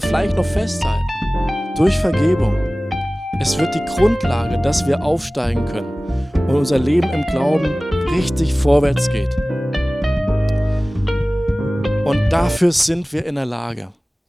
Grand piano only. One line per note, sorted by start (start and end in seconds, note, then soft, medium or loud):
0.03 0.85 G3 medium
0.03 0.85 D4 medium
0.03 0.85 D#4 medium
0.03 0.85 F4 medium
0.03 0.85 A4 medium
1.34 1.96 G3 medium
1.34 1.96 D4 medium
1.34 1.96 D#4 medium
1.34 1.96 F4 medium
1.34 1.96 C5 medium
2.13 2.95 G3 medium
2.13 2.95 C4 medium
2.13 2.95 E4 medium
2.13 2.95 F4 medium
2.13 2.95 A4 medium
3.46 4.07 G3 medium
3.46 4.07 C4 medium
3.46 4.07 D4 medium
3.46 4.07 F4 medium
3.46 4.07 A4 medium
4.24 5.05 G3 medium
4.24 5.05 D4 medium
4.24 5.05 D#4 medium
4.24 5.05 F4 medium
4.24 5.05 A#4 medium
5.55 6.17 G3 medium
5.55 6.17 D4 medium
5.55 6.17 D#4 medium
5.55 6.17 F4 medium
5.55 6.17 A#4 loud
5.82 6.06 A#5 medium
6.09 6.33 F5 medium
6.34 7.15 G3 medium
6.34 7.15 C4 medium
6.34 7.15 E4 medium
6.34 7.16 F4 medium
6.34 7.16 A4 loud
7.38 8.00 G3 medium
7.38 8.01 C4 medium
7.38 8.01 E4 medium
7.38 8.01 F4 medium
7.38 8.01 G4 medium
8.17 9.02 G3 medium
8.17 9.02 C4 medium
8.17 9.02 D4 medium
8.17 9.03 E4 medium
8.17 9.03 B4 medium
9.49 10.11 G3 medium
9.49 10.11 C4 medium
9.49 10.11 D4 medium
9.49 10.11 E4 medium
9.49 10.11 B4 medium
10.27 11.12 G#3 medium
10.27 11.12 C4 medium
10.27 11.13 D#4 medium
10.27 11.13 G4 medium
10.27 11.13 A#4 medium
11.59 12.20 G#3 medium
11.59 12.20 C4 medium
11.59 12.20 D#4 medium
11.59 12.21 G4 medium
11.59 12.21 C5 medium
12.37 12.58 C4 medium
12.37 12.58 D4 medium
12.37 12.58 F4 medium
12.37 12.58 A4 medium
12.37 12.58 A#4 medium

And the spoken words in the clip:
vielleicht noch festhalten, durch Vergebung. Es wird die Grundlage, dass wir aufsteigen können und unser Leben im Glauben richtig vorwärts geht. Und dafür sind wir in der Lage,